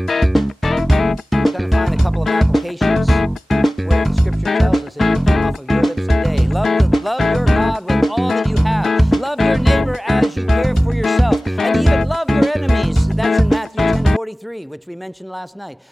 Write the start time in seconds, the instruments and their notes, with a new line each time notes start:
0.08 clean electric guitar E4 A#4 D#5, closed hi-hat
0.22 slap bass F#2, muted clean electric guitar stroke, kick, closed hi-hat
0.35 slap bass C#2, muted clean electric guitar stroke, snare
0.49 muted clean electric guitar stroke, closed hi-hat
0.62 slap bass E1, clean electric guitar E4 A#4 D#5, closed hi-hat
0.77 slap bass F1, muted clean electric guitar stroke, snare, closed hi-hat
0.90 slap bass F#1, clean electric guitar A3 E4 G#4, kick, closed hi-hat
1.17 muted clean electric guitar stroke, closed hi-hat
1.32 slap bass C#2, clean electric guitar A3 E4 G#4, closed hi-hat
1.45 muted clean electric guitar stroke, snare
1.59 slap bass F#2
1.72 clean electric guitar A3 E4 G#4, kick, closed hi-hat
1.86 slap bass F#1, closed hi-hat
1.99 slap bass G#1, kick, closed hi-hat
2.14 muted clean electric guitar stroke
2.26 clean electric guitar A3 E4 G#4, closed hi-hat
2.41 slap bass G#1, muted clean electric guitar stroke, kick, closed hi-hat
2.54 muted clean electric guitar stroke, snare
2.69 muted clean electric guitar stroke
2.81 slap bass A1, clean electric guitar A3 E4 G#4, closed hi-hat
2.96 slap bass F1, muted clean electric guitar stroke, closed hi-hat
3.08 slap bass F#1, clean electric guitar A3 E4 G#4, kick, closed hi-hat
3.36 muted clean electric guitar stroke, closed hi-hat
3.50 slap bass C#2, clean electric guitar A3 E4 G#4, closed hi-hat
3.62 muted clean electric guitar stroke, muted slap bass stroke, snare
3.78 slap bass F#2, closed hi-hat
3.91 clean electric guitar A3 E4 G#4, kick, closed hi-hat
4.05 slap bass F#1, closed hi-hat
4.17 slap bass G#1, kick, closed hi-hat
4.33 muted clean electric guitar stroke, closed hi-hat
4.45 clean electric guitar A3 E4 G#4, closed hi-hat
4.59 slap bass G#1, muted clean electric guitar stroke, kick, closed hi-hat
4.72 muted clean electric guitar stroke, snare
4.87 muted clean electric guitar stroke
5.00 slap bass A1, clean electric guitar A3 E4 G#4, closed hi-hat
5.14 slap bass F1, muted clean electric guitar stroke, snare, closed hi-hat
5.27 slap bass F#1, clean electric guitar A3 E4 G#4, kick, closed hi-hat
5.42 closed hi-hat
5.54 muted clean electric guitar stroke, closed hi-hat
5.69 slap bass C#2, clean electric guitar A3 E4 G#4, closed hi-hat
5.82 muted clean electric guitar stroke, muted slap bass stroke, snare
5.97 slap bass F#2, closed hi-hat
6.09 clean electric guitar A3 E4 G#4, kick, closed hi-hat
6.25 slap bass F#1, closed hi-hat
6.37 slap bass G#1, kick, snare, closed hi-hat
6.51 muted clean electric guitar stroke, closed hi-hat
6.64 clean electric guitar A3 E4 G#4, closed hi-hat
6.79 slap bass G#1, muted clean electric guitar stroke, kick, closed hi-hat
6.92 muted clean electric guitar stroke, snare
7.06 muted clean electric guitar stroke
7.19 slap bass A1, clean electric guitar A3 E4 G#4, closed hi-hat
7.34 slap bass F1, muted clean electric guitar stroke, closed hi-hat
7.47 slap bass F#1, clean electric guitar A3 E4 G#4, kick, closed hi-hat
7.62 closed hi-hat
7.74 muted clean electric guitar stroke, closed hi-hat
7.89 slap bass C#2, clean electric guitar A3 E4 G#4, closed hi-hat
8.02 snare
8.17 slap bass F#2, closed hi-hat
8.29 clean electric guitar A3 E4 G#4, closed hi-hat
8.44 slap bass F#1, closed hi-hat
8.56 slap bass G#1, kick, snare, closed hi-hat
8.71 muted clean electric guitar stroke, closed hi-hat
8.84 clean electric guitar A3 E4 G#4, closed hi-hat
8.99 slap bass G#1, muted clean electric guitar stroke, kick, closed hi-hat
9.11 muted clean electric guitar stroke, snare
9.26 muted clean electric guitar stroke, closed hi-hat
9.39 slap bass A1, clean electric guitar A3 E4 G#4, closed hi-hat
9.53 slap bass F1, muted clean electric guitar stroke, snare, closed hi-hat
9.66 slap bass F#1, clean electric guitar A3 E4 G#4, kick, closed hi-hat
9.94 muted clean electric guitar stroke, closed hi-hat
10.07 slap bass C#2, clean electric guitar A3 E4 G#4, closed hi-hat
10.21 muted clean electric guitar stroke, snare
10.36 slap bass F#2
10.48 clean electric guitar A3 E4 G#4, kick, closed hi-hat
10.63 slap bass F#1, muted clean electric guitar stroke, closed hi-hat
10.76 slap bass G#1, kick, closed hi-hat
10.90 muted clean electric guitar stroke, closed hi-hat
11.04 clean electric guitar A3 E4 G#4, closed hi-hat
11.18 slap bass G#1, muted clean electric guitar stroke, kick, closed hi-hat
11.31 muted clean electric guitar stroke, muted slap bass stroke, snare
11.45 slap bass F#2, muted clean electric guitar stroke, closed hi-hat
11.58 clean electric guitar A3 E4 G#4, closed hi-hat
11.73 slap bass E2, muted clean electric guitar stroke, snare, closed hi-hat
11.86 slap bass F#1, clean electric guitar A3 E4 G#4, kick, closed hi-hat
12.01 closed hi-hat
12.14 muted clean electric guitar stroke, closed hi-hat
12.28 slap bass C#2, clean electric guitar A3 E4 G#4, closed hi-hat
12.41 muted slap bass stroke, muted clean electric guitar stroke, snare
12.55 slap bass F#2
12.69 clean electric guitar A3 E4 G#4, kick, closed hi-hat
12.83 slap bass F#1, muted clean electric guitar stroke, closed hi-hat
12.96 slap bass G#1, kick, snare, closed hi-hat
13.11 muted clean electric guitar stroke, closed hi-hat
13.23 clean electric guitar A3 E4 G#4, closed hi-hat
13.38 slap bass G#1, muted clean electric guitar stroke, kick, closed hi-hat
13.51 muted clean electric guitar stroke, snare
13.65 muted clean electric guitar stroke, closed hi-hat
13.78 slap bass A1, clean electric guitar A3 E4 G#4, closed hi-hat
13.92 slap bass F1, muted clean electric guitar stroke, snare, closed hi-hat
14.05 slap bass F#1, clean electric guitar A3 E4 G#4, kick, closed hi-hat